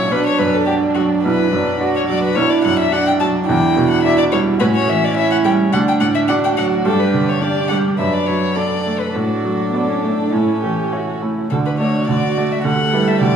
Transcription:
Already playing: A#1 A#2 F#3 F#4 C#5 E5
0.11 B1 D4 B4
0.26 C#5
0.39 F#2 B4
0.54 A4
0.66 F#4 G4 D5
0.95 F#3 F#4
1.24 B1 E4 B4
1.53 F#2 D4
1.81 F#4 D5
1.96 C#5
2.09 F#3 D5
2.23 B4
2.35 B1 E4 C#5
2.50 D5
2.64 F#2 F#5
2.79 E5
2.92 D4 F#4 D5 F#5
3.07 G5
3.20 F#3 A5
3.46 E2 E4 G5
3.76 B2
3.90 F#5
4.03 E4 D5 E5
4.18 D5
4.32 G3 C#5
4.60 A2 C#4 F#4 B4
4.76 C#5
4.88 E3 E5
5.05 D5
5.16 E4 C#5 E5
5.31 F#5
5.45 G3 G5
5.72 D2 D4 F#5
5.88 G5
6.00 A2 F#5
6.15 E5
6.28 D4 F#4 D5 F#5
6.44 G5
6.57 F#3 F#5
6.85 G2 D4 G4 A4
7.00 B4
7.14 D3
7.29 C#5
7.41 D4 G4 D5
7.69 G3 F#5
7.98 F#2 D4 B4 E5
8.14 D5
8.26 F#3 C#5
8.55 D4 A4 D5
8.86 A3
8.99 B4
9.13 A2 D4 F#4 A4
9.44 F#3
9.72 B3 F#4 D5
9.88 C#4
10.04 A3
10.19 D4
10.32 A2 C#4 E4
10.62 E3 G4
10.92 E4 F#4 C#5
11.22 A3 E4
11.50 D2 D3 D4 F#4 A4
11.66 B4
11.78 A3 F#4 C#5 D5
12.08 D2 D3 F#4 D5
12.37 A3 F#4 D5
12.52 E5
12.64 D2 D3 G4 A4 F#5
12.93 G3 E4 B4
13.08 E5
13.21 D2 D3 G4 D5

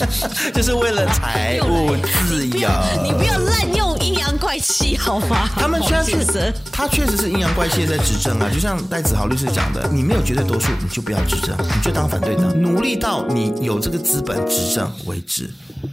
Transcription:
Already playing: F#2
0.02 kick, shaker
0.18 shaker
0.29 open hi-hat, shaker
0.44 shaker
0.55 E2, kick, shaker
0.71 shaker
0.82 cross-stick, open hi-hat, shaker
0.97 F#2, shaker
1.08 kick, clap, shaker
1.24 shaker
1.35 E2, cross-stick, open hi-hat, shaker
1.51 shaker
1.62 F#2, kick, shaker
1.77 shaker
1.88 F#2, open hi-hat, shaker
2.04 cross-stick, shaker
2.14 kick, clap, shaker
2.30 shaker
2.41 open hi-hat, shaker
2.56 shaker
2.68 E2, kick, high tom, shaker
2.83 high tom, shaker
2.94 open hi-hat, mid tom, shaker
3.10 E2, mid tom, shaker
3.20 F#2, kick, mid tom, shaker
3.36 mid tom, shaker
3.47 C#2, floor tom, open hi-hat, shaker
3.63 D#2, floor tom, shaker
3.74 D#2, kick, shaker
3.90 shaker
4.00 D#2, open hi-hat, shaker
4.16 cross-stick, shaker
4.27 kick, shaker
4.43 shaker
4.54 open hi-hat, shaker
4.69 shaker
4.80 C#2, kick, shaker
4.96 shaker
5.06 cross-stick, open hi-hat, shaker
5.22 D#2, shaker
5.33 kick, clap, shaker
5.49 shaker
5.60 C#2, cross-stick, open hi-hat, shaker
5.76 shaker
5.86 D#2, kick, shaker
6.02 shaker
6.13 D#2, open hi-hat, shaker
6.29 cross-stick, shaker
6.39 kick, shaker
6.55 shaker
6.66 open hi-hat, shaker
6.81 shaker
6.93 C#2, kick, shaker
7.08 cross-stick, shaker
7.19 cross-stick, open hi-hat, shaker
7.34 C#2, cross-stick, shaker
7.45 kick, clap, shaker
7.61 cross-stick, shaker
7.72 F#2, open hi-hat, shaker
7.88 shaker
7.99 F#2, kick, shaker
8.14 shaker
8.25 F#2, open hi-hat, shaker
8.41 cross-stick, shaker
8.52 kick, shaker
8.68 shaker
8.78 open hi-hat, shaker
8.94 shaker
9.05 E2, kick, shaker
9.20 shaker
9.31 cross-stick, open hi-hat, shaker
9.47 F#2, shaker
9.57 kick, clap, shaker
9.74 shaker
9.84 E2, cross-stick, open hi-hat, shaker
10.00 shaker
10.11 F#2, kick, shaker
10.26 shaker
10.37 F#2, open hi-hat, shaker
10.53 cross-stick, shaker
10.64 kick, clap, shaker
10.80 shaker
10.90 open hi-hat, shaker
11.06 shaker
11.17 E2, kick, shaker
11.32 cross-stick, shaker
11.43 cross-stick, open hi-hat, shaker
11.59 E2, cross-stick, shaker
11.70 kick, clap, shaker
11.86 F#2, cross-stick, shaker
11.97 D#2, open hi-hat, shaker
12.12 E2, shaker
12.23 A#3 D#4 F4 F#4 C#5, shaker
12.39 shaker
12.49 shaker
12.64 A#3 D#4 F4 F#4 A#4, shaker
12.76 A#4, shaker
12.92 shaker
13.03 shaker
13.18 A#3 D#4 F4 F#4 C#5, shaker
13.29 G#4, shaker
13.45 shaker
13.56 shaker
13.72 shaker
13.82 shaker
13.98 shaker
14.08 F#4, shaker
14.25 shaker
14.35 A#3 D#4 F4 F#4 A#4 D#5, shaker
14.51 shaker
14.62 shaker
14.77 A#3 D#4 F4 F#4 C#5, shaker

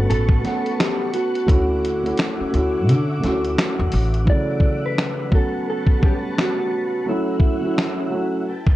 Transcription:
Already playing: A3 B3 C#4 F#4 B4 F#5 A5 C#6
0.10 A1 A4, closed hi-hat
0.29 kick
0.41 A3 B3 C#4, snare, closed hi-hat
0.47 F#5
0.66 closed hi-hat
0.80 G4, finger snap, snare, closed hi-hat
1.13 F#4, closed hi-hat
1.35 closed hi-hat
1.46 D2 A3 C#4 E4 E5 D6, kick, closed hi-hat
1.51 F#4
1.85 closed hi-hat
2.03 A3 C#4 E4, closed hi-hat
2.08 F#4
2.17 finger snap, snare, closed hi-hat
2.40 muted upright bass stroke
2.52 D2 A3 C#4 E4, closed hi-hat
2.57 F#4
2.89 D3, closed hi-hat
3.21 D2 A3 C#4 E4, snare, closed hi-hat
3.26 F#4
3.45 closed hi-hat
3.58 finger snap, snare, closed hi-hat
3.79 E2
3.92 A1, open hi-hat
4.14 closed hi-hat
4.25 E3 F#3 A3 D5 E5 F#5 D6, kick
4.30 C#3 D5
4.60 kick
4.86 B4
4.98 finger snap, snare
5.30 F#3 A3 B3 B4 F#5 A5 C#6, kick
5.35 C#4 A4
5.70 A4
5.87 kick
5.99 G3 A3 B3, kick
6.05 C#4 G4
6.38 F#4, finger snap, snare
7.06 F#3 A3 C#4 E4 E5 F#5
7.11 E4
7.40 kick
7.60 F#3 A3 C#4
7.65 E4
7.78 finger snap, snare
8.10 F#3 A3 C#4
8.14 F#4
8.46 E4 B4 G5 A5
8.66 kick

